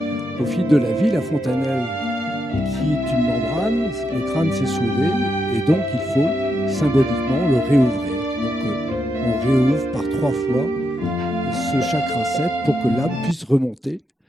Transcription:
Already playing: G2 A#3 D4 G4 A#4 D5
0.12 D3
0.38 A#3 E4 C5
0.65 D3
0.93 D4
1.20 G4
1.45 D4 A#4 F5
1.74 G4
2.00 A#3
2.27 D3
2.51 C2 E4 E5
2.79 C4
3.04 D4 F4
3.31 G4
3.57 G4 C5
3.84 G4
4.11 C4 G4 D5
4.38 G2
4.65 C4 G5
4.92 G2
5.19 D4
5.46 G4
5.72 E4 C5 E5
5.99 G4
6.25 C4 G4
6.51 G2
6.77 D2 F4 D5
7.04 A#3
7.30 D4 E5
7.56 A#4
7.82 D4 D5
8.09 A#4
8.36 A#3 E4
8.63 D3
8.89 D2 F4 C5
9.16 A#3 E5
9.42 D4 D5
9.69 A#4 C5
9.94 D4 G4 A#4
10.22 A#4
10.49 A#3
10.76 D3
11.01 F2 F4 F5
11.29 A3
11.53 C4 D4
11.82 C5
12.05 C4 A4
12.34 C5
12.61 A3
12.87 C3
13.11 A3 D4 A5

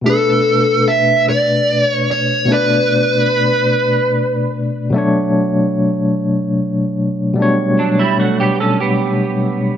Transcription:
0.01 B2 A3
0.06 D4 A4 B4
0.88 E5
1.29 D5
1.85 C#5
2.11 C#5
2.45 B2 A3
2.51 D4 B4 D5
4.90 B2 F#3 A3
4.96 D4 C#5
7.34 B2 G3 A3
7.40 D4 C#5
7.79 F#3 D4
7.99 G3 E4
8.19 A3 F#4
8.40 B3 G4
8.60 C#4 A4
8.80 B3 G4

